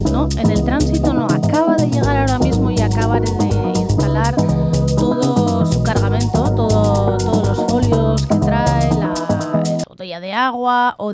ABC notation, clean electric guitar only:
X:1
M:4/4
L:1/16
Q:"Swing 16ths" 1/4=122
K:C#dor
V:1 name="Clean electric guitar"
[DEB]2 z [DEB] z4 z [DEB] z2 [DEB]2 z2 | [B,FA]2 z [B,FA] z4 z [B,FA] z2 [B,FA]2 z2 | [DEB]2 z [DEB] z4 z [DEB] z2 [DEB]2 z2 | [B,FA]2 z [B,FA] z4 z [B,FA] z2 [B,FA]2 z2 |
[DEB]2 z [DEB] z4 z [DEB] z2 [DEB]2 z2 |]